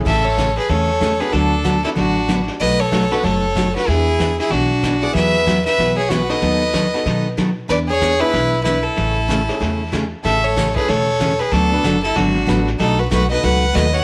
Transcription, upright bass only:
X:1
M:4/4
L:1/8
Q:"Swing" 1/4=188
K:A
V:1 name="Upright bass" clef=bass
A,,,4 E,,4 | D,,4 A,,,4 | B,,,4 F,,,4 | E,,4 B,,,4 |
E,,4 B,,,4 | ^D,,4 B,,4 | E,,4 B,,,4 | A,,,4 E,,4 |
A,,,4 E,,,4 | D,,2 F,,,2 G,,,2 A,,,2 | B,,,2 B,,,2 C,,2 ^D,,2 |]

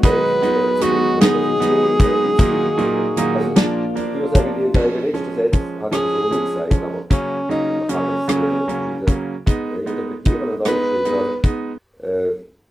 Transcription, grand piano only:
X:1
M:6/8
L:1/8
Q:3/8=51
K:Dbmix
V:1 name="Grand piano"
[^G,=B,^D] [G,B,D] [G,B,D] [G,B,D] [B,D] [G,B,D] | [B,,G,B,E] [B,,G,B,E] [B,,G,B,E] [F,B,=D] [B,D] [F,B,D] | [F,A,D] [F,A,D] [F,A,D] [F,A,D] [F,A,D] [F,A,D] | [D,G,B,D] [D,G,B,D] [D,G,B,D] [D,G,B,D] [D,G,B,D] [D,G,B,D] |
[^G,=B,^D] [G,B,D] [G,B,D] [G,B,D] [G,B,D] [G,B,D] |]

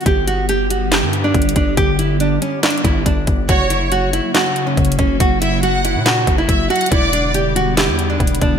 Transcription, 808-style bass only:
X:1
M:4/4
L:1/16
Q:1/4=140
K:F#phr
V:1 name="808-style bass" clef=bass
G,,,8- G,,, G,,3 G,,,2 G,,,2 | G,,,6 z4 G,,,2 G,,,2 G,,,2 | F,,,6- F,,, z4 z F,,,2 F,,,2 | F,,,6- F,,, ^A,,3 F,,,2 F,,,2 z2 |
E,,,8- E,,, E,,3 E,,,2 E,,,2 |]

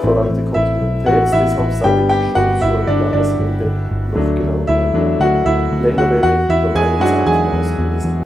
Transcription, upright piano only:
X:1
M:4/4
L:1/8
Q:1/4=116
K:G
V:1 name="Upright piano"
z2 [Ee]2 [Ff] [Ee]2 [Gg] | [Gg] [Ff] [Ee] [Dd] [Dd]3 z | z2 [Ee]2 [Ff] [Ee]2 [Ff] | [Ff] [Ee] [^G^g] [Ff] [Gg]3 z |]
V:2 name="Upright piano"
[A,CE] z6 [G,B,D]- | [G,B,D]2 z6 | [F,A,D]3 [F,A,D] z4 | z3 [F,^G,D] z4 |]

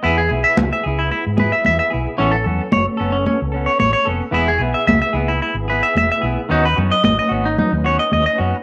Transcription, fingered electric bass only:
X:1
M:4/4
L:1/16
Q:1/4=111
K:E
V:1 name="Fingered electric bass" clef=bass
E,,2 B,,, z C,, z C,,2 z G,,2 z E,, z B,,, z | A,,,2 E,, z F,,, z F,,,2 z C,,2 z A,,, z =F,,, z | E,,,2 B,,, z C,, z C,,2 z G,,,2 z E,,, z B,,, z | D,,2 F,, z G,,, z G,,,2 z D,,2 z D,, z F,, z |]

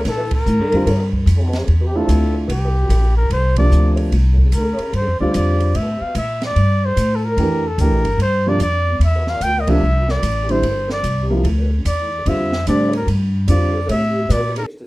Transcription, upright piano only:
X:1
M:4/4
L:1/8
Q:"Swing" 1/4=147
K:Gdor
V:1 name="Upright piano"
z3 [D,G,CF] z4 | z [A,DEF]3 z4 | z [C,F,B,D]3 z4 | z [D,G,CF]3 z4 |
z4 [E,A,DG] z [E,A,DG] z | z [C,F,B,D] z4 z [C,F,B,D] | z3 [D,G,CE] z3 [C,F,B,E] | z4 [D,G,CF] z [D,G,CD] z |
z2 [D,G,CF] z4 z |]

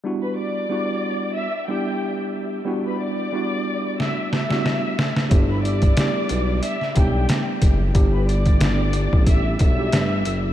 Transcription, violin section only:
X:1
M:4/4
L:1/16
Q:"Swing 16ths" 1/4=91
K:Em
V:1 name="Violin section"
z [Bb] [dd']6 [ee']2 [Gg]3 z3 | z [Bb] [dd']6 [ee']2 [ee']6 | z [Bb] [dd']6 [ee']2 [Gg]3 z3 | z [Bb] [dd']6 [ee']2 [ee']6 |]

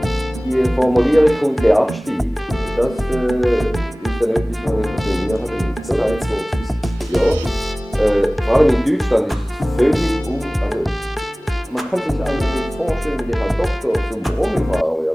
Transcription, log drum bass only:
X:1
M:4/4
L:1/16
Q:"Swing 16ths" 1/4=97
K:F
V:1 name="Log drum bass" clef=bass
B,,,6 A,,,3 z4 z G,,,2 | F,,,3 E,,,4 G,,,2 z3 A,,,2 B,,,2 | B,,,6 A,,,2 B,,, z C,, B,,, A,,,2 G,,,2 | F,,,3 E,,,4 G,,,2 z3 A,,,2 B,,,2 |
B,,,6 A,,,3 z4 z G,,,2 | F,,,3 E,,,4 G,,,2 z3 A,,,2 B,,,2 |]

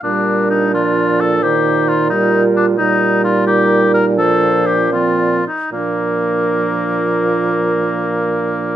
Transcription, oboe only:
X:1
M:6/8
L:1/8
Q:3/8=84
K:Bb
V:1 name="Oboe"
D2 E F2 A | G2 F E2 D | E2 F G2 B | A2 G F2 E |
B,6- | B,6 |]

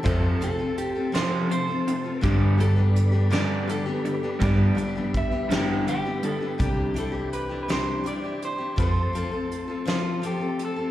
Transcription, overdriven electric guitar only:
X:1
M:6/8
L:1/8
Q:3/8=55
K:C
V:1 name="Overdriven electric guitar" clef=bass
[F,,C,F,] [F,,C,] z [F,,C,F,] [F,,C,] [F,,C,] | [G,,D,G,] [G,,D,] z [G,,D,G,] [G,,D,] [G,,D,] | [G,,D,G,] [G,,D,] z [G,,D,G,] [G,,D,] [G,,D,] | z6 |
z6 |]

